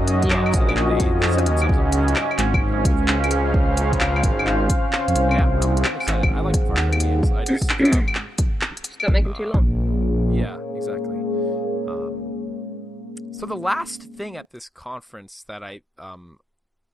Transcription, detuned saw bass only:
Already playing: F#2
0.54 A#1
1.00 F2
1.46 D#2
1.69 C#2
2.38 G#1
2.85 C#2
4.23 G#1
5.08 F2
5.15 C2
6.07 G#1
6.69 C2
6.76 D#2
9.08 A#1
9.54 A#1

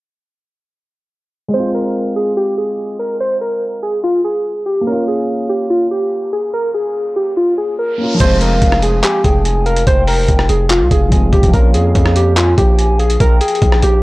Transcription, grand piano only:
1.48 G#3
1.54 C4
1.59 F4
4.81 A#3
4.87 C#4
4.92 F4
7.98 A#3 C#4
8.03 F4
8.14 F3 G#3
8.22 C4 F4
11.09 F3 G#3 C4
11.14 F4
11.48 F3 A#3
11.55 C#4 F4

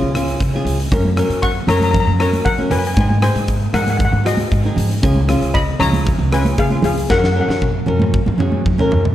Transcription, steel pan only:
1.42 F#5 C#6
1.68 C#5 A#5
1.76 A#5
1.84 A#5
1.91 A#5
2.00 A#5
2.05 A#5
2.20 C#5 A#5
2.45 A#4 F#5
2.71 B4 G#5
2.79 G#5
2.87 G#5
2.94 G#5
3.01 G#5
3.09 G#5
3.23 C5 G#5
3.74 A#4 F#5
3.82 F#5
3.90 F#5
3.97 F#5
4.05 F#5
4.12 F#5
4.25 F#4 D#5
5.54 D#5 B5
5.80 C#5 A#5
6.33 B4 G#5
6.58 G#4 F5
6.84 G#4 F5
7.10 A#4 F#5
7.18 F#5
7.26 F#5
7.32 F#5
7.41 F#5
7.49 F#5

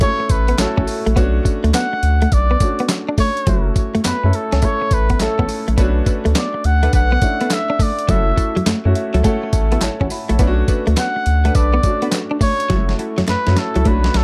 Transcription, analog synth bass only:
0.30 A1
0.59 A1
0.78 A1
1.07 A#1
1.17 B1
1.64 D2
2.03 D2
2.32 B1
3.47 F#1
3.95 F#2
4.06 F#2
4.24 F#2
4.53 C#2
4.91 A1
5.21 A1
5.40 A1
5.69 A#1
5.78 B1
6.26 D2
6.65 D2
6.94 B1
8.09 F#1
8.57 F#2
8.66 F#2
8.86 F#2
9.15 C#2
9.53 A1
9.83 A1
10.01 A1
10.31 A#1
10.39 B1
10.88 D2
11.27 D2
11.56 B1
12.70 F#1
13.19 F#2
13.29 F#2
13.48 F#2
13.76 C#2
13.86 B1
14.15 B1

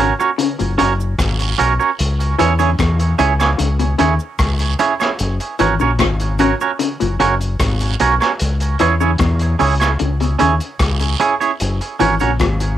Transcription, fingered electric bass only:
Already playing: G#1
0.60 F#1
0.80 F#1
1.19 G#1
1.60 B1
2.00 C#2
2.41 E2
2.80 E2
3.20 C#2
3.60 C#2
4.00 D#2
4.39 C#2
5.20 F#1
5.60 G#1
5.81 A#1
6.00 G#1
7.02 F#1
7.21 F#1
7.60 G#1
8.01 B1
8.41 C#2
8.81 E2
9.20 E2
9.61 C#2
10.01 C#2
10.42 D#2
10.80 C#2
11.61 F#1
12.01 G#1
12.22 A#1
12.41 G#1

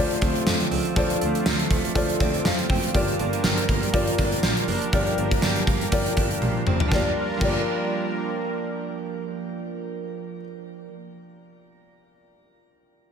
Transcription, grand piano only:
Already playing: F4 A4 C5
0.00 D5
0.96 F4 A4 C5 D5
1.95 F4 A4 C5 D5
2.20 D5
2.45 F5
2.70 G5
2.94 F4 G4 A#4 D5
3.93 F4 G4 A#4 D5
4.93 F4 G4 A#4 D5
5.92 F4 G4 A#4 D5
6.89 F4 G4 A#4
6.94 D5
7.39 F4 G4 A#4
7.44 D5

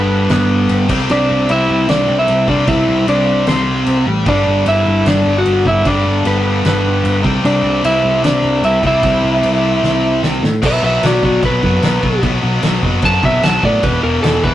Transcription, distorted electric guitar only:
Already playing: G2 D3 G3
0.88 C3 G3 C4
2.48 C3 G3 C4
4.26 G2 D3 G3
5.85 G2 D3 G3
7.23 C3 G3 C4
8.83 C3 G3 C4
10.62 B2 F#3 B3
10.83 B2 F#3 B3
11.02 B2 F#3 B3
11.22 B2 F#3 B3
11.42 B2 F#3 B3
11.63 B2 F#3 B3
11.83 B2 F#3 B3
12.03 B2 F#3 B3
12.22 B2 F#3 B3
12.42 B2 F#3 B3
12.62 B2 F#3 B3
12.84 B2 F#3 B3
13.03 B2 F#3 B3
13.22 B2 F#3 B3
13.43 B2 F#3 B3
13.62 B2 F#3 B3
13.82 E2 B2 E3
14.04 E2 B2 E3
14.24 E2 B2 E3
14.43 E2 B2 E3

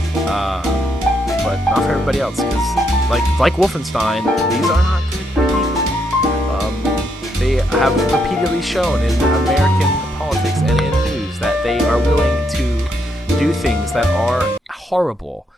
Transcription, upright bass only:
Already playing: D#2
0.27 C#2
0.65 C2
1.01 A#1
1.39 F#1
1.76 G1
2.13 A1
2.51 A#1
2.88 C2
3.26 D2
3.63 D#2
4.00 F2
4.25 muted upright bass stroke
4.38 G2
4.75 D2
5.12 C2
5.49 A#1
5.86 A1
6.24 C2
6.61 A#1
6.97 G1
7.35 F1
7.72 G1
8.09 A1
8.46 A#1
8.83 C2
9.20 D2
9.57 F#2
9.94 D2
10.32 F#2
10.68 G2
10.93 muted upright bass stroke
11.05 F2
11.43 A#1
11.80 C2
12.17 D2
12.54 C2
12.91 A#1
13.28 F2
13.65 D2
14.03 F2
14.40 G2

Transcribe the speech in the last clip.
Um, but not for everybody else, because like like Wolfenstein, these are not good people. Um, they have repeatedly shown in American politics and in news that they are willing to do things that are horrible.